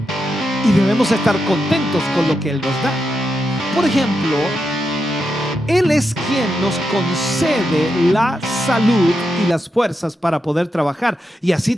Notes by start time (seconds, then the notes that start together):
0.09 G2 D3 G3
0.40 C3 G3 C4
1.04 G2 D3 G3
1.99 C#3 G#3 C#4
2.31 G2 D3
2.62 C3 G3 C4
3.59 G2 D3 G3
4.23 C#3 G#3 C#4
4.56 D3 A3 D4
5.20 D2 A2 D3
5.53 D2 A2
5.85 D2 A2
6.17 F2 C3 F3
6.81 C3 G3 C4
7.45 F2 C3 F3
8.10 D2 A2
8.43 C3 G3 C4
9.07 F2 C3 F3